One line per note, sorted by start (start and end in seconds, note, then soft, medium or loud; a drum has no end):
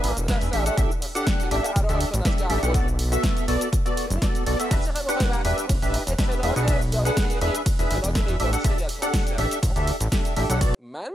0.00 0.12 G#1 loud
0.00 0.12 D4 medium
0.00 0.12 G#4 medium
0.00 0.12 B4 medium
0.00 0.12 E5 medium
0.00 open hi-hat loud
0.17 0.28 E1 medium
0.17 closed hi-hat medium
0.17 shaker medium
0.28 0.37 E1 loud
0.28 0.50 D4 medium
0.28 0.50 G#4 medium
0.28 0.50 B4 medium
0.28 0.50 E5 medium
0.28 kick loud
0.28 snare loud
0.28 closed hi-hat medium
0.28 shaker medium
0.41 0.49 E2 loud
0.41 closed hi-hat soft
0.41 shaker soft
0.53 0.70 A1 medium
0.53 0.64 D4 medium
0.53 0.64 G4 medium
0.53 0.64 A4 medium
0.53 0.64 E5 medium
0.53 open hi-hat loud
0.66 0.76 D4 medium
0.66 0.76 G4 medium
0.66 0.76 A4 medium
0.66 0.76 F#5 medium
0.66 closed hi-hat medium
0.66 shaker medium
0.77 0.86 A1 loud
0.77 0.91 D4 loud
0.77 0.90 G4 medium
0.77 0.91 A4 medium
0.77 0.91 E5 loud
0.77 kick loud
0.77 closed hi-hat medium
0.77 shaker medium
0.91 shaker soft
1.02 open hi-hat loud
1.15 1.48 D4 loud
1.15 1.48 G4 medium
1.15 1.48 A4 medium
1.15 1.48 F#5 loud
1.15 closed hi-hat medium
1.15 shaker medium
1.27 kick loud
1.27 snare loud
1.27 closed hi-hat medium
1.27 shaker medium
1.40 closed hi-hat soft
1.40 shaker soft
1.51 1.60 A1 medium
1.51 1.71 D4 medium
1.51 1.71 G4 medium
1.51 1.71 A4 medium
1.51 1.71 E5 loud
1.51 open hi-hat loud
1.64 closed hi-hat medium
1.64 shaker medium
1.76 1.84 A1 medium
1.76 kick loud
1.76 closed hi-hat medium
1.76 shaker medium
1.89 2.04 D2 loud
1.89 2.08 D4 medium
1.89 2.08 G4 medium
1.89 2.08 A4 medium
1.89 2.08 E5 medium
1.89 closed hi-hat soft
1.89 shaker soft
2.00 open hi-hat loud
2.14 2.21 A1 medium
2.14 closed hi-hat medium
2.14 shaker medium
2.25 2.47 D4 medium
2.25 2.47 G4 medium
2.25 2.47 A4 medium
2.25 2.47 E5 medium
2.25 kick loud
2.25 snare loud
2.25 closed hi-hat medium
2.25 shaker medium
2.38 closed hi-hat soft
2.38 shaker soft
2.50 2.58 A1 loud
2.50 2.61 D4 medium
2.50 2.61 G4 medium
2.50 2.61 A4 medium
2.50 2.61 E5 loud
2.50 open hi-hat loud
2.63 3.17 B1 loud
2.63 2.72 D4 medium
2.63 2.72 G4 medium
2.63 2.72 A4 medium
2.63 2.72 F#5 medium
2.63 closed hi-hat medium
2.63 shaker medium
2.74 2.87 B3 medium
2.74 2.87 F#4 medium
2.74 2.87 A4 medium
2.74 2.87 D5 loud
2.74 kick loud
2.74 closed hi-hat medium
2.74 shaker medium
2.88 shaker soft
2.99 open hi-hat loud
3.12 3.45 B3 loud
3.12 3.45 F#4 medium
3.12 3.45 A4 medium
3.12 3.45 E5 loud
3.12 closed hi-hat medium
3.12 shaker medium
3.23 kick loud
3.23 snare loud
3.23 closed hi-hat medium
3.23 shaker medium
3.37 closed hi-hat soft
3.37 shaker soft
3.48 3.57 B1 medium
3.48 3.68 B3 medium
3.48 3.68 F#4 medium
3.48 3.68 A4 medium
3.48 3.68 D5 loud
3.48 open hi-hat loud
3.61 closed hi-hat medium
3.61 shaker medium
3.73 kick loud
3.73 closed hi-hat medium
3.73 shaker medium
3.85 4.05 B3 medium
3.85 4.05 F#4 medium
3.85 4.05 A4 medium
3.85 4.05 D5 medium
3.85 closed hi-hat soft
3.85 shaker soft
3.97 open hi-hat loud
4.10 4.18 F#1 loud
4.10 closed hi-hat medium
4.10 shaker medium
4.22 4.44 B3 medium
4.22 4.44 F#4 medium
4.22 4.44 A4 medium
4.22 4.44 D5 medium
4.22 kick loud
4.22 snare loud
4.22 closed hi-hat medium
4.22 shaker medium
4.35 closed hi-hat soft
4.35 shaker soft
4.46 4.55 B1 medium
4.46 4.57 B3 medium
4.46 4.57 F#4 medium
4.46 4.57 A4 medium
4.46 4.57 D5 medium
4.46 open hi-hat loud
4.59 4.69 B3 medium
4.59 4.69 F#4 medium
4.59 4.69 A4 medium
4.59 4.69 E5 medium
4.59 closed hi-hat medium
4.59 shaker medium
4.71 4.79 E1 loud
4.71 4.84 D4 medium
4.71 4.84 G4 medium
4.71 4.84 B4 medium
4.71 4.84 E5 loud
4.71 kick loud
4.71 closed hi-hat medium
4.71 ride medium
4.71 shaker medium
4.85 shaker soft
4.96 open hi-hat loud
5.09 5.42 D4 loud
5.09 5.42 G4 medium
5.09 5.42 B4 medium
5.09 5.42 F#5 loud
5.09 closed hi-hat medium
5.09 shaker medium
5.20 kick loud
5.20 snare loud
5.20 closed hi-hat medium
5.20 ride medium
5.20 shaker medium
5.33 closed hi-hat soft
5.33 shaker soft
5.45 5.53 E1 medium
5.45 5.65 D4 loud
5.45 5.65 G4 medium
5.45 5.65 B4 medium
5.45 5.65 E5 loud
5.45 open hi-hat loud
5.58 closed hi-hat soft
5.58 shaker medium
5.69 5.78 E1 medium
5.69 kick loud
5.69 closed hi-hat medium
5.69 ride medium
5.69 shaker medium
5.82 5.98 A1 loud
5.82 6.02 D4 medium
5.82 6.02 G4 medium
5.82 6.02 B4 medium
5.82 6.02 E5 medium
5.82 closed hi-hat soft
5.82 shaker soft
5.94 open hi-hat loud
6.07 6.14 E1 loud
6.07 closed hi-hat medium
6.07 shaker medium
6.18 6.40 D4 medium
6.18 6.40 G4 medium
6.18 6.40 B4 medium
6.18 6.40 E5 medium
6.18 kick loud
6.18 snare loud
6.18 closed hi-hat medium
6.18 ride medium
6.18 shaker medium
6.32 closed hi-hat soft
6.32 shaker soft
6.43 6.52 E1 loud
6.43 6.54 D4 medium
6.43 6.54 G#4 medium
6.43 6.54 B4 medium
6.43 6.54 E5 medium
6.43 open hi-hat loud
6.56 7.10 B1 loud
6.56 6.66 D4 medium
6.56 6.66 G#4 medium
6.56 6.66 B4 medium
6.56 6.66 F#5 medium
6.56 closed hi-hat medium
6.56 shaker medium
6.68 6.81 D4 medium
6.68 6.81 G#4 medium
6.68 6.81 B4 medium
6.68 6.81 E5 loud
6.68 kick loud
6.68 closed hi-hat medium
6.68 ride medium
6.68 shaker medium
6.82 shaker soft
6.92 open hi-hat loud
7.05 7.39 D4 loud
7.05 7.39 G#4 medium
7.05 7.39 B4 medium
7.05 7.39 F#5 loud
7.05 closed hi-hat medium
7.05 shaker medium
7.17 kick loud
7.17 snare loud
7.17 closed hi-hat medium
7.17 ride medium
7.17 shaker medium
7.30 closed hi-hat soft
7.30 shaker soft
7.41 7.50 E1 medium
7.41 7.61 D4 medium
7.41 7.61 G#4 medium
7.41 7.61 B4 medium
7.41 7.62 E5 loud
7.41 open hi-hat loud
7.55 closed hi-hat medium
7.55 shaker medium
7.66 kick loud
7.66 closed hi-hat medium
7.66 ride medium
7.66 shaker medium
7.79 7.87 E1 loud
7.79 7.99 D4 medium
7.79 7.99 G#4 medium
7.79 7.99 B4 medium
7.79 7.99 E5 medium
7.79 closed hi-hat soft
7.79 shaker soft
7.91 7.99 G#1 loud
7.91 open hi-hat loud
8.04 8.15 E1 medium
8.04 closed hi-hat medium
8.04 shaker medium
8.15 8.24 E1 loud
8.15 8.37 D4 medium
8.15 8.37 G#4 medium
8.15 8.37 B4 medium
8.15 8.37 E5 medium
8.15 kick loud
8.15 snare loud
8.15 closed hi-hat medium
8.15 ride medium
8.15 shaker medium
8.28 8.36 E2 loud
8.28 closed hi-hat soft
8.28 shaker soft
8.40 8.56 A1 medium
8.40 8.51 D4 medium
8.40 8.51 G4 medium
8.40 8.51 A4 medium
8.40 8.51 E5 medium
8.40 open hi-hat loud
8.53 8.63 D4 medium
8.53 8.63 G4 medium
8.53 8.63 A4 medium
8.53 8.63 F#5 medium
8.53 closed hi-hat medium
8.53 shaker medium
8.64 8.73 A1 loud
8.64 8.77 D4 loud
8.64 8.77 G4 medium
8.64 8.77 A4 medium
8.64 8.77 E5 loud
8.64 kick loud
8.64 closed hi-hat medium
8.64 ride medium
8.64 shaker medium
8.78 shaker soft
8.89 open hi-hat loud
9.02 9.35 D4 loud
9.02 9.35 G4 medium
9.02 9.35 A4 medium
9.02 9.35 F#5 loud
9.02 closed hi-hat medium
9.02 shaker medium
9.13 kick loud
9.13 snare loud
9.13 closed hi-hat medium
9.13 ride medium
9.13 shaker medium
9.27 closed hi-hat soft
9.27 shaker soft
9.38 9.47 A1 medium
9.38 9.58 D4 medium
9.38 9.58 G4 medium
9.38 9.58 A4 medium
9.38 9.58 E5 loud
9.38 open hi-hat loud
9.51 closed hi-hat medium
9.51 shaker medium
9.63 9.71 A1 medium
9.63 kick loud
9.63 closed hi-hat medium
9.63 ride medium
9.63 shaker medium
9.76 9.91 D2 loud
9.76 9.95 D4 medium
9.76 9.95 G4 medium
9.76 9.95 A4 medium
9.76 9.95 E5 medium
9.76 closed hi-hat soft
9.76 shaker soft
9.87 open hi-hat loud
10.00 10.08 A1 loud
10.00 closed hi-hat medium
10.00 shaker medium
10.12 10.34 D4 medium
10.12 10.34 G4 medium
10.12 10.34 A4 medium
10.12 10.34 E5 medium
10.12 kick loud
10.12 snare loud
10.12 closed hi-hat medium
10.12 ride medium
10.12 shaker medium
10.25 closed hi-hat soft
10.25 shaker soft
10.36 10.45 A1 loud
10.36 10.48 D4 medium
10.36 10.48 G4 medium
10.36 10.48 A4 medium
10.36 10.48 E5 medium
10.36 open hi-hat loud
10.49 10.75 B1 loud
10.49 10.59 D4 medium
10.49 10.59 G4 medium
10.49 10.59 A4 medium
10.49 10.59 F#5 medium
10.49 closed hi-hat medium
10.49 shaker medium
10.61 10.74 B3 loud
10.61 10.74 F#4 medium
10.61 10.74 A4 medium
10.61 10.74 D5 loud
10.61 kick loud
10.61 closed hi-hat medium
10.61 ride medium
10.61 shaker medium